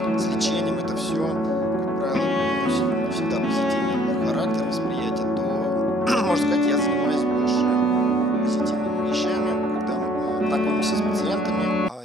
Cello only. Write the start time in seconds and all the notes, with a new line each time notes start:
0.07 A3
2.14 C#4
2.65 B3
2.91 A3
3.43 C#4
3.94 B3
4.21 A3
6.27 D4
6.79 C#4
7.05 B3
8.34 A3
8.60 F#3
10.41 A3
10.93 G#3
11.18 F#3